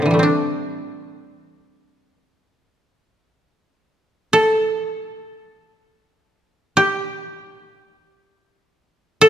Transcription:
Already playing: A2 C3 E4 G4
0.02 D3 E3
0.11 G3 A3
0.19 C4 D4
4.33 A4
6.77 G4
9.21 A4

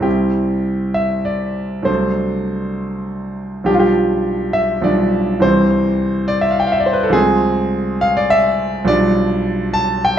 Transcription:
0.00 C2 G3 C4 E4 G4
0.94 E5
1.25 D5
1.82 C2 F#3 A3 D4 C5
3.64 B1 F3 G3 D4 G4
3.74 F4
3.80 G4
4.53 E5
4.81 B1 F3 G3 D4 D5
5.40 C2 E3 G3 C4 C5
6.28 D5
6.41 E5
6.51 F5
6.60 G5
6.67 F5
6.72 E5
6.80 D5
6.86 C5
6.93 B4
7.03 A4
7.09 C2 F3 G#3 C4 G#4
8.01 F5
8.17 D5
8.30 E5
8.85 B1 F3 G3 D4 D5
9.74 A5
10.05 G5

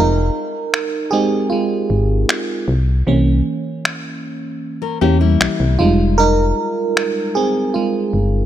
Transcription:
Already playing: F1 C4 D#4 G#4 A#4
0.74 finger snap
1.11 G#3 C4 D#4 G4 G#4
1.50 G#3 F4
1.90 G#1
2.29 finger snap
2.68 C2
3.07 C2 E3 A#3 C#4
3.85 finger snap
4.82 C#4 A#4
5.01 E2 E3 A#3 C#4 G4
5.21 G3 E4
5.41 C2, finger snap
5.60 C2
5.79 F1 G3 G#3 D#4 F4
6.18 D#4 A#4
6.97 finger snap
7.35 C4 G#4
7.74 G#3 F4
8.13 G1

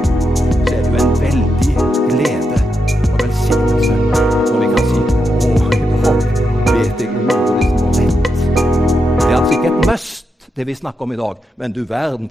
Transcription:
Already playing: E3 G#3 B3 D#4 F#4 G#4
0.04 E1, kick, shaker
0.21 shaker
0.36 shaker
0.51 kick, shaker
0.67 cross-stick, shaker
0.84 shaker
0.98 B3 D#4 F#4 G#4, shaker
1.15 shaker
1.31 shaker
1.62 kick, shaker
1.76 B3 D#4 F#4 G#4, shaker
1.94 shaker
2.10 shaker
2.25 cross-stick, shaker
2.42 shaker
2.56 G#1 B2 G#3 A#4, kick, shaker
2.73 shaker
2.88 claves, shaker
3.04 kick, shaker
3.19 cross-stick, shaker
3.50 B3 D#4 F#4 A#4, shaker
3.68 shaker
3.83 claves, shaker
4.13 B3 D#4 F#4 A#4, kick, shaker
4.31 shaker
4.46 shaker
4.77 B1, cross-stick, claves, shaker
4.94 shaker
5.09 G#1 B3, kick, shaker
5.25 shaker
5.41 shaker
5.56 kick, shaker
5.72 cross-stick, claves, shaker
6.03 B3 D#4 F#4 A#4, shaker
6.20 shaker
6.36 shaker
6.66 B3 D#4 F#4 A#4, kick, claves, shaker
6.83 shaker
6.99 shaker
7.28 B3 D#4 F#4 G#4, cross-stick, shaker
7.47 shaker
7.61 E1 E3 D#4, kick, claves, shaker
7.78 shaker
7.93 shaker
8.09 kick, shaker
8.25 cross-stick, shaker
8.56 B3 D#4 F#4 G#4, claves, shaker
8.73 shaker
8.89 shaker
9.18 B3 D#4 F#4 G#4, kick, shaker
9.36 shaker
9.51 claves, shaker
9.83 G#1, cross-stick, shaker

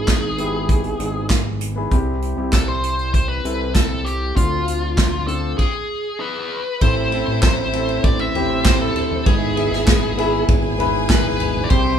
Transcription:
Already playing: G#1 G#2 B3 E4 G#4
0.08 kick, snare, clap, closed hi-hat
0.38 B3 E4 G4, closed hi-hat
0.46 G#4
0.69 kick, closed hi-hat
0.84 closed hi-hat
1.00 G#1, closed hi-hat
1.30 kick, snare, clap, closed hi-hat
1.61 closed hi-hat
1.76 B3 E4 G#4
1.91 C2 C3 C4 E4 G4, kick, closed hi-hat
2.22 closed hi-hat
2.37 C2 C4 E4 G4
2.53 C2 A4, kick, snare, clap, closed hi-hat
2.68 C5
2.84 closed hi-hat
2.99 closed hi-hat
3.14 C5, kick, closed hi-hat
3.29 B4
3.44 C2 C4 E4 A4, closed hi-hat
3.75 A4, kick, snare, clap, closed hi-hat
4.05 G4, closed hi-hat
4.35 D2 D3 C4 D4 F4, kick, closed hi-hat
4.68 closed hi-hat
4.98 kick, snare, clap, closed hi-hat
5.27 C4 D4 F4 A4, closed hi-hat
5.58 G#4, kick, crash
6.20 G#4 B4
6.81 A1 A2 C4 E4 A4 C5 E5, kick, crash
7.12 C4 E4 A4, ride
7.28 A1
7.42 A1 C5, kick, snare, clap, ride
7.73 C4 E4 A4, ride
7.89 ride
8.04 A1 C4 C5 D5, kick, ride
8.19 E5, ride
8.35 C4 E4 G4, floor tom, ride
8.65 C5, kick, snare, clap, ride
8.79 C4 E4 A4
8.96 floor tom, ride
9.11 floor tom
9.25 G#1 G#2 B3 E4 G#4 E5, kick, ride
9.56 B3 E4 G#4, ride
9.71 G#1, snare
9.87 G#1, kick, snare, clap, ride
10.18 B3 E4 G#4, ride
10.48 G#1 G#4 G#5, kick, ride
10.79 B3 E4 B4, floor tom, ride
11.10 B4, kick, snare, clap, ride
11.25 B3 E4 G#4
11.40 floor tom, ride
11.55 floor tom
11.64 D5
11.70 C2 C3 C4 E4 G4 C5 G5, kick, ride

